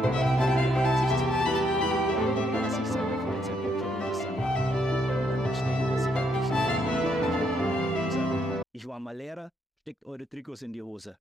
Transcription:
<<
  \new Staff \with { instrumentName = "Violin" } { \time 3/4 \key c \major \tempo 4 = 167 c''16 e''16 g''8 a''16 g''16 f''8 g''16 a''8 g''16 | e''16 g''16 a''8 b''16 a''16 g''8 b''16 g''8 e''16 | a'16 c''16 e''8 f''16 e''16 d''8 c''16 a'16 c''8 | b'2 e''8 f''8 |
g''8 e''8 d''4 c''8. d''16 | e''4. r8 f''8 g''8 | a''8 f''8 e''8 d''8 a''16 f''16 d''8 | f''4 e''4. r8 | }
  \new Staff \with { instrumentName = "Cello" } { \time 3/4 \key c \major e'4 f'4 e'4 | g'4 g'2~ | g'4 a'4 a'4 | g'2~ g'8 r8 |
r4 a'2 | g'4 a'4 g'4 | a'4 b'4 a'4 | g'2~ g'8 r8 | }
  \new Staff \with { instrumentName = "Violin" } { \time 3/4 \key c \major e'2. | g'2. | c'2 d'4~ | d'4 b16 d'16 f'8 g'16 f'16 e'8 |
r4 e'4 e'4 | r4 e'4 e'4 | e'4 e'4 d'4 | c'4 e'8 c'8 b4 | }
  \new Staff \with { instrumentName = "Grand piano" } { \time 3/4 \key c \major c,4 <g e' c''>4 <g e' c''>4 | e,4 <g e' b'>4 <g e' b'>4 | a,4 <a e' c''>4 <f, a d' d''>4 | g,4 <g d' d''>4 <g d' d''>4 |
c,8 g,8 g8 e'8 c''8 g8 | c,8 g,8 g8 e'8 c''8 g8 | a,,8 e,8 a8 e'8 f,8 <d' a'>8 | g,8 e8 g8 c'8 g,8 <d' b'>8 | }
>>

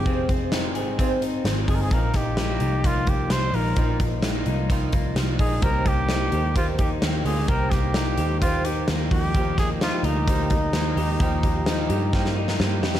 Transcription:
<<
  \new Staff \with { instrumentName = "Trumpet" } { \time 4/4 \key ees \major \tempo 4 = 129 g'8 r2. aes'32 bes'32 aes'16 | bes'8 g'4. f'8 g'8 c''8 bes'8~ | bes'8 r2. aes'8 | bes'8 g'4. f'8 g'8 r8 aes'8 |
bes'8 g'4. f'8 g'8 r8 g'8~ | g'8 aes'8 f'8 ees'2~ ees'8~ | ees'2. r4 | }
  \new Staff \with { instrumentName = "Clean electric guitar" } { \time 4/4 \key ees \major <c' ees' aes'>8 c'8 ees'8 aes'8 c'8 ees'8 c'8 aes'8 | <f ees'>8 f8 aes16 bes16 ees'8 f8 bes8 f8 ees'8 | <f ees'>8 f8 aes16 bes16 ees'8 f8 bes8 f8 ees'8 | <bes g'>8 bes8 ees'8 g'8 bes8 ees'8 bes8 f'16 g'16 |
<bes g'>8 bes8 ees'8 g'8 bes8 ees'8 bes8 f8 | <f g'>8 bes8 ees'8 f'16 g'16 bes8 ees'8 bes8 g'8 | <f g'>8 bes8 ees'8 g'8 bes8 ees'8 bes8 g'8 | }
  \new Staff \with { instrumentName = "Twelve-string acoustic guitar" } { \time 4/4 \key ees \major <f, c ees aes c' f'>8 <ees aes c' f'>8 <ees aes c' f'>8 <ees aes c' f'>8 <f, c ees aes c' f'>8 <ees aes c' f'>8 <ees aes c' f'>8 <ees aes c' f'>8 | <bes, ees bes ees' f'>8 <bes ees' f'>8 <ees bes ees' f'>8 <bes ees' f'>8 <bes, ees bes ees' f'>8 <bes ees' f'>8 <ees bes ees' f'>8 <bes ees' f'>8 | <bes, ees bes ees' f'>8 <bes ees' f'>8 <ees bes ees' f'>8 <bes ees' f'>8 <bes, ees bes ees' f'>8 <bes ees' f'>8 <ees bes ees' f'>8 <bes ees' f'>8 | <c ees bes c' g'>8 <bes c' g'>8 <ees bes c' g'>8 <bes c' g'>8 <c ees bes c' g'>8 <bes c' g'>8 <ees bes c' g'>8 <bes c' g'>8 |
<c ees bes c' g'>8 <bes c'>8 <ees bes c' g'>8 <bes c' g'>8 <c ees bes c' g'>8 <bes c' g'>8 <ees bes c' g'>8 <bes ees' g'>8 | <ees f bes ees' g'>8 <bes ees' g'>8 <f bes ees' g'>8 <bes ees' g'>8 <ees f bes ees' g'>8 <bes ees' g'>8 <f bes ees' g'>8 <bes ees' g'>8 | <ees f bes ees' g'>8 <bes ees' g'>8 <f bes ees' g'>8 <bes ees' g'>8 <ees f bes ees' g'>8 <bes ees' g'>8 <f bes ees' g'>8 <bes ees' g'>8 | }
  \new Staff \with { instrumentName = "Picked electric bass" } { \clef bass \time 4/4 \key ees \major f,,4. aes,,4. aes,,8 g,,8 | bes,,4. c,4. c,8 bes,,8 | bes,,4. c,4. c,8 bes,,8 | c,4. ees,4. ees,8 d,8 |
c,4. ees,4. ees,8 ees,8~ | ees,4. d,4. ees,8 ees,8 | ees,4. g,4. g,8 f,8 | }
  \new DrumStaff \with { instrumentName = "Drums" } \drummode { \time 4/4 <hh bd>8 <hh bd>8 <hh sn>8 hh8 <hh bd>8 hh8 <hh sn>8 <hho bd>8 | <hh bd>8 <hh bd sn>8 <hh sn>8 hh8 <hh bd>8 <hh bd>8 <hh sn>8 hho8 | <hh bd>8 <hh bd>8 <hh sn>8 hh8 <hh bd>8 <hh bd>8 <hh sn>8 <hho bd>8 | <hh bd>8 <hh bd>8 <hh sn>8 hh8 <hh bd>8 <hh bd>8 <hh sn>8 hho8 |
<hh bd>8 <hh bd sn>8 <hh sn>8 hh8 <hh bd>8 hh8 <hh sn>8 <hho bd>8 | <hh bd>8 <hh bd sn>8 <hh sn>8 hh8 <hh bd>8 <hh bd>8 <hh sn>8 hho8 | <hh bd>8 <hh bd>8 <hh sn>8 hh8 <bd sn>16 sn8 sn16 sn8 sn16 sn16 | }
>>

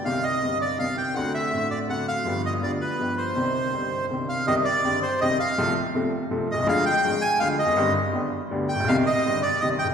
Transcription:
<<
  \new Staff \with { instrumentName = "Bandoneon" } { \time 3/4 \key c \minor \tempo 4 = 163 f''8 ees''4 d''8 f''8 g''8 | fis''8 e''4 d''8 fis''8 f''8~ | f''8 ees''8 d''8 b'4 c''8~ | c''2 r8 f''8 |
ees''8 d''4 c''8 ees''8 f''8~ | f''8 r2 ees''8 | f''8 g''4 aes''8 f''8 ees''8~ | ees''8 r2 g''8 |
f''8 ees''4 d''8 ees''8 g''8 | }
  \new Staff \with { instrumentName = "Upright piano" } { \clef bass \time 3/4 \key c \minor <c, c ees g c' g'>4 <g,, g, ees g c' g'>4 <c, c ees g c' g'>4 | <d, d a c' fis'>4 <a,, a, d a c' fis'>4 <d, d a c' fis'>4 | <g,, g, f b d' g'>4 <d, d f b d' g'>4 <g,, g, f b d' g'>4 | <c, c ees c' d' g'>4 <g,, g, ees c' d' g'>4 <c, c ees c' d' g'>4 |
<c, c ees g c' g'>8 r8 <g,, g, ees g c' g'>8 r8 <c, c ees g c' g'>8 r8 | <c, c f a c' a'>8 r8 <c, c f a c' a'>8 r8 <c, c f a c' a'>8 r32 b,,32 c,32 des,32 | <d, d f aes d' aes'>8 r8 <aes,, aes, f aes d' aes'>8 r8 <d, d f aes d' aes'>8 r32 e,32 f,32 fis,32 | <g,, g, ees g c' g'>8 r8 <g,, g, d g b g'>8 r8 <d, d g b g'>8 r32 a,,32 bes,,32 b,,32 |
<c, c ees g c' g'>8 r8 <g,, g, ees g c' g'>8 r8 <c, c ees g c' g'>8 r32 b,,32 c,32 r32 | }
>>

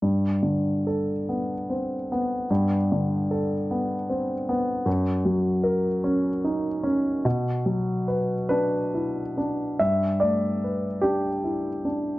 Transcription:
\new Staff \with { instrumentName = "Grand piano" } { \time 6/8 \key g \major \tempo 4. = 49 << { r2. | r2. | r2. | r4. b'4. |
e''8 d''4 g'4. | } \\ { g,8 d8 a'8 b8 c'8 b8 | g,8 d8 a'8 b8 c'8 b8 | fis,8 fis8 ais'8 cis'8 ees'8 cis'8 | b,8 fis8 b'8 d'8 e'8 d'8 |
g,8 a8 b'8 d'8 e'8 d'8 | } >> }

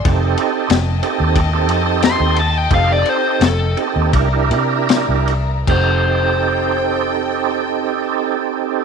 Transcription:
<<
  \new Staff \with { instrumentName = "String section" } { \time 4/4 \key f \mixolydian \tempo 4 = 81 <ees'' g'' a''>1~ | <ees'' g'' a''>2 <d'' e'' bes''>2 | <a' ees'' g''>1 | }
  \new Staff \with { instrumentName = "Overdriven electric guitar" } { \time 4/4 \key f \mixolydian r2. c'''8 a''16 g''16 | f''16 d''16 c''8 a'8 r2 r8 | c''1 | }
  \new Staff \with { instrumentName = "Tonewheel organ" } { \time 4/4 \key f \mixolydian <c' ees' g' a'>4~ <c' ees' g' a'>16 r16 <c' ees' g' a'>8 r16 <c' ees' g' a'>4~ <c' ees' g' a'>16 r8 | <c' ees' g' a'>4~ <c' ees' g' a'>16 r16 <c' ees' g' a'>8 <d' e' g' bes'>16 <d' e' g' bes'>4~ <d' e' g' bes'>16 r8 | <c' ees' g' a'>1 | }
  \new Staff \with { instrumentName = "Fingered electric bass" } { \clef bass \time 4/4 \key f \mixolydian f,,8 r8 f,,8 r16 ees,8. f,8. ees,8. | f,,8 r8 f,,8 r16 ees,16 c,8 c8. c,8. | f,,1 | }
  \new DrumStaff \with { instrumentName = "Drums" } \drummode { \time 4/4 <bd cymr>8 cymr8 <cymr sn>8 cymr8 <bd cymr>8 cymr8 <cymr sn>8 cymr8 | <bd cymr>8 cymr8 <cymr sn>8 cymr8 <bd cymr>8 cymr8 <cymr sn>8 cymr8 | <cymc bd>4 r4 r4 r4 | }
>>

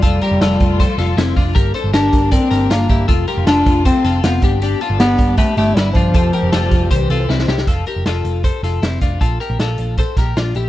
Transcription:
<<
  \new Staff \with { instrumentName = "Clean electric guitar" } { \time 4/4 \key f \major \tempo 4 = 157 <f' a'>8 <g' bes'>8 <f' a'>4 <a' c''>8 <f' a'>8 <c' e'>8 <d' f'>8 | <g' bes'>8 <a' c''>8 <g' bes'>4 <bes' d''>8 <g' bes'>8 <d' f'>8 <e' g'>8 | <f' a'>8 <g' bes'>8 <f' a'>4 <a' c''>8 <f' a'>8 <c' f'>8 <d' g'>8 | <d' g'>8 <f' a'>8 <d' g'>4 <g' b'>8 <e' g'>8 <b e'>8 <d' f'>8 |
<f' a'>8 <g' bes'>8 <f' a'>4 <g' c''>8 <f' a'>8 <c' e'>8 <e' g'>8 | <f' a'>8 <g' bes'>8 <f' a'>4 <a' c''>8 <f' a'>8 <c' e'>8 <d' f'>8 | <f' a'>8 <g' bes'>8 <f' a'>4 <a' c''>8 <g' bes'>8 <d' f'>8 <e' g'>8 | }
  \new Staff \with { instrumentName = "Bass clarinet" } { \time 4/4 \key f \major g2.~ g8 r8 | r4 d'4 c'4 bes4 | r4 d'4 c'4 b4 | r4 b4 a8 a8 g8 f8~ |
f2 e4. r8 | r1 | r1 | }
  \new Staff \with { instrumentName = "String section" } { \time 4/4 \key f \major << { <c g a f'>1 | <bes d'>1 | <c a f'>2.~ <c a f'>8 <b d'>8~ | <b d'>1 |
<f a c' g'>2 <e c'>2 | r1 | r1 | } \\ { f1 | r1 | f2.~ f8 r8 | r1 |
g1 | r1 | r1 | } >> }
  \new Staff \with { instrumentName = "Picked electric bass" } { \clef bass \time 4/4 \key f \major f,,8 r16 f,,16 f,,8 f,,8. r16 f,,8 f,,8 f,,8 | g,,8 r16 g,,16 g,,8 g,,8. r16 g,,8 g,,8 g,,8 | f,,8 r16 f,,16 f,,8 f,,8. r16 f,,8 f,,8 g,,8~ | g,,8 r16 g,,16 g,,8 g,,8. r16 g,,8 g,,8 g,,8 |
f,,8 r16 f,,16 f,,8 f,,8 c,8 c,8 c,8 c,8 | f,,8 r16 f,,16 f,,8 f,,8. r16 f,,8 f,,8 f,,8 | bes,,8 r16 bes,,16 bes,,8 bes,,8. r16 bes,,8 bes,,8 bes,,8 | }
  \new DrumStaff \with { instrumentName = "Drums" } \drummode { \time 4/4 <hh bd>8 hh8 <hh sn>8 <hh bd>8 <hh bd>8 <hh sn>8 <hh sn>8 <hho bd>8 | <hh bd>8 hh8 <hh sn>8 <hh bd>8 <hh bd>8 <hh sn>8 <hh sn>8 <hh bd>8 | <hh bd>8 hh8 <hh sn>8 <hh bd>8 <hh bd>8 <hh sn>8 <hh sn>8 <hh bd>8 | hh8 hh8 <hh sn>8 <hh bd>8 <hh bd>8 hh8 <hh sn>8 <hh bd>8 |
<hh bd>8 hh8 <hh sn>8 <hh bd>8 <hh bd>8 hh8 sn16 sn16 sn16 sn16 | <hh bd>8 hh8 <hh sn>8 hh8 <hh bd>8 <hh sn>8 <hh sn>8 <hh bd>8 | <hh bd>8 hh8 <hh sn>8 hh8 <hh bd>8 <hh bd sn>8 <hh sn>8 hh8 | }
>>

